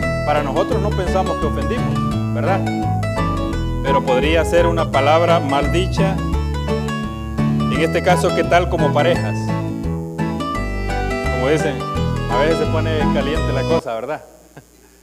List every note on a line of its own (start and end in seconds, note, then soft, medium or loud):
0.00 0.54 E1 medium
0.00 0.68 E2 medium
0.00 0.35 E5 medium
0.36 0.55 E3 loud
0.36 0.46 A3 medium
0.36 0.55 A3 loud
0.36 0.56 C#4 medium
0.36 0.46 E4 medium
0.36 0.55 E4 loud
0.36 0.47 C#5 medium
0.36 0.46 A5 medium
0.56 0.72 C#4 soft
0.56 0.71 E4 medium
0.56 0.71 C#5 medium
0.71 0.98 D2 loud
0.71 1.05 D3 medium
0.71 0.90 A4 medium
0.92 1.07 B4 medium
1.06 1.36 D2 medium
1.06 1.25 D3 medium
1.06 1.16 A3 medium
1.06 1.25 A3 medium
1.06 1.26 D4 medium
1.06 1.16 F#4 medium
1.06 1.25 F#4 medium
1.06 1.26 A4 medium
1.06 1.16 D5 loud
1.06 1.17 A5 loud
1.26 1.42 D4 soft
1.26 1.41 F#4 medium
1.26 1.60 C#5 loud
1.41 1.71 C#2 medium
1.41 2.09 A2 medium
1.62 1.90 C#5 loud
1.76 2.06 B1 medium
1.76 2.11 D3 loud
1.76 1.86 A3 medium
1.76 2.11 A3 loud
1.76 2.11 D4 loud
1.76 1.87 F#4 loud
1.76 2.11 F#4 loud
1.76 1.87 D5 medium
1.76 1.87 A5 medium
1.91 1.95 C#5 medium
1.95 2.10 D5 medium
2.11 2.65 A1 medium
2.11 2.79 A2 medium
2.11 2.68 E5 medium
2.46 2.80 E3 medium
2.46 2.56 A3 medium
2.46 2.81 A3 medium
2.46 2.81 C#4 medium
2.46 2.57 E4 medium
2.46 2.81 E4 medium
2.46 2.57 C#5 medium
2.46 2.57 A5 loud
2.66 2.99 F#5 loud
2.82 3.12 G#1 medium
2.82 3.49 E2 medium
3.03 3.18 E5 loud
3.16 3.47 F#1 medium
3.16 3.50 E3 loud
3.16 3.26 A3 medium
3.16 3.51 A3 loud
3.16 3.51 C#4 loud
3.16 3.27 E4 medium
3.16 3.51 E4 loud
3.16 3.27 C#5 medium
3.16 3.36 D5 medium
3.16 3.27 A5 loud
3.37 3.51 C#5 medium
3.52 3.79 E1 medium
3.52 4.19 E2 medium
3.52 4.09 B4 medium
3.86 4.17 D2 medium
3.86 4.21 E3 medium
3.86 4.21 G#3 medium
3.86 3.96 B3 medium
3.86 4.21 B3 medium
3.86 3.97 E4 loud
3.86 4.22 E4 medium
3.86 3.97 B4 medium
3.86 3.97 G#5 medium
4.08 4.79 G#4 medium
4.21 4.52 C#2 medium
4.21 4.56 F#2 medium
4.56 4.87 B1 medium
4.56 4.91 G#2 loud
4.56 4.67 B3 medium
4.56 4.67 E4 medium
4.56 4.67 B4 loud
4.56 4.67 G#5 loud
4.78 4.83 D5 medium
4.93 5.46 A1 medium
4.93 5.60 A2 medium
4.93 5.26 E5 loud
5.27 5.61 E3 medium
5.27 5.37 A3 medium
5.27 5.61 A3 medium
5.27 5.61 C#4 medium
5.27 5.37 E4 medium
5.27 5.62 E4 medium
5.27 5.37 C#5 medium
5.27 5.47 F#5 loud
5.27 5.38 A5 medium
5.49 5.63 E5 medium
5.62 5.92 B1 loud
5.62 6.30 E2 medium
5.62 5.96 E5 medium
5.97 6.27 C#2 medium
5.97 6.16 E3 medium
5.97 6.07 A3 medium
5.97 6.17 A3 medium
5.97 6.17 C#4 loud
5.97 6.07 E4 medium
5.97 6.15 E4 loud
5.97 6.07 C#5 loud
5.97 6.08 A5 loud
6.16 6.33 C#4 medium
6.16 6.32 E4 medium
6.16 6.32 C#5 medium
6.32 6.86 D2 loud
6.32 6.67 D3 medium
6.32 6.53 A4 medium
6.54 6.68 B4 medium
6.67 7.01 D3 medium
6.67 6.77 A3 medium
6.67 7.02 A3 medium
6.67 7.02 D4 medium
6.67 6.78 F#4 medium
6.67 7.02 F#4 medium
6.67 6.88 A4 medium
6.67 6.78 D5 medium
6.67 6.78 A5 loud
6.88 7.59 C#5 loud
7.03 7.33 C#2 medium
7.03 7.70 A2 medium
7.37 7.68 D2 medium
7.37 7.71 D3 loud
7.37 7.48 A3 medium
7.37 7.72 A3 medium
7.37 7.72 D4 loud
7.37 7.48 F#4 medium
7.37 7.73 F#4 loud
7.37 7.48 D5 loud
7.37 7.48 A5 loud
7.60 7.73 D5 medium
7.73 8.40 E2 loud
7.73 8.27 E2 loud
7.73 8.07 E5 loud
8.08 8.42 E3 medium
8.08 8.42 G#3 medium
8.08 8.18 B3 medium
8.08 8.42 B3 medium
8.08 8.18 E4 loud
8.08 8.43 E4 medium
8.08 8.18 B4 medium
8.08 8.15 F#5 medium
8.08 8.19 G#5 loud
8.29 8.98 E5 loud
8.44 8.74 C#2 medium
8.44 9.11 B2 medium
8.78 9.09 B1 medium
8.78 8.97 E3 medium
8.78 8.98 G#3 loud
8.78 8.88 B3 medium
8.78 8.98 B3 loud
8.78 8.88 E4 loud
8.78 8.97 E4 loud
8.78 8.88 B4 loud
8.78 8.89 G#5 loud
8.98 9.14 B3 soft
8.98 9.13 E4 medium
8.98 9.13 E5 loud
9.14 9.68 A1 loud
9.14 9.81 A2 loud
9.14 10.16 A5 loud
9.48 9.67 E3 medium
9.48 9.58 A3 loud
9.48 9.67 A3 medium
9.48 9.68 C#4 medium
9.48 9.58 E4 medium
9.48 9.67 E4 medium
9.48 9.59 C#5 medium
9.48 9.59 A5 loud
9.68 9.84 C#4 soft
9.68 9.83 E4 medium
9.83 10.37 E2 medium
9.83 10.51 E2 medium
10.18 10.37 E3 medium
10.18 10.29 A3 loud
10.18 10.38 A3 medium
10.18 10.38 C#4 medium
10.18 10.29 E4 medium
10.18 10.37 E4 loud
10.18 10.29 C#5 medium
10.18 10.29 A5 medium
10.38 10.54 C#4 soft
10.38 10.53 E4 medium
10.38 10.55 D5 medium
10.54 11.08 G1 medium
10.54 11.21 G2 medium
10.54 11.90 G4 loud
10.54 10.90 E5 loud
10.88 11.08 D3 medium
10.88 11.08 G3 medium
10.88 10.99 B3 medium
10.88 11.08 B3 medium
10.88 10.99 G4 loud
10.88 11.07 G4 medium
10.88 10.99 D5 medium
10.88 11.10 F#5 loud
10.88 10.99 G5 loud
11.09 11.25 B3 soft
11.09 11.24 G4 medium
11.09 11.25 E5 loud
11.24 11.78 D2 medium
11.24 11.57 D3 medium
11.24 11.58 E5 loud
11.58 11.92 D3 medium
11.58 11.93 G3 loud
11.58 11.69 B3 medium
11.58 11.93 B3 loud
11.58 11.69 G4 medium
11.58 11.93 G4 loud
11.58 11.69 D5 medium
11.58 11.69 G5 loud
11.80 11.94 D5 medium
11.94 12.48 E1 loud
11.94 12.62 E2 medium
11.94 13.36 G#4 loud
11.94 12.14 B4 medium
12.16 12.31 C#5 medium
12.29 12.63 E3 medium
12.29 12.63 G#3 medium
12.29 12.39 B3 loud
12.29 12.63 B3 medium
12.29 12.39 E4 loud
12.29 12.64 E4 medium
12.29 12.40 B4 medium
12.29 12.50 B4 medium
12.29 12.40 G#5 medium
12.51 13.20 E5 loud
12.64 12.94 G#1 medium
12.64 13.32 B2 medium
12.99 13.30 A1 medium
12.99 13.18 E3 medium
12.99 13.19 G#3 medium
12.99 13.09 B3 medium
12.99 13.19 B3 loud
12.99 13.10 E4 medium
12.99 13.17 E4 loud
12.99 13.10 B4 medium
12.99 13.10 G#5 loud
13.18 13.35 B3 soft
13.18 13.34 E4 medium
13.18 13.35 C#5 medium
13.35 13.79 B1 medium
13.35 13.79 B2 loud
13.35 13.79 B4 loud
13.35 13.79 D#5 loud
13.69 13.79 F#3 medium
13.69 13.79 B3 medium
13.69 13.79 D#4 medium
13.69 13.79 F#4 medium
13.69 13.79 D#5 loud
13.69 13.79 B5 medium